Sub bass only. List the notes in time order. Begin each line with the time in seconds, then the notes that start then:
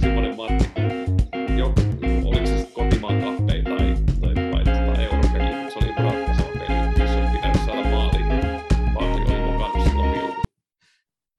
Already playing: G#1
0.49 G#1
0.60 G#2
0.78 G#2
1.07 F#2
1.49 G#1
1.77 G#2
2.06 A#1
2.22 G1
2.35 G#1
2.80 G#1
2.92 G#2
3.09 G#2
3.39 G#2
3.50 G#1
3.80 A#1
3.95 G#1
4.08 F#1
4.23 A#1
4.53 G#1
4.66 A#1
5.11 C#2
5.23 A#1
5.81 A#2
5.98 A#2
6.27 A#1
6.68 A1
6.97 A#1
7.44 G#1
7.84 A#1
8.13 G#1
8.71 A#1
9.00 D#1
9.75 A#1
9.86 C#2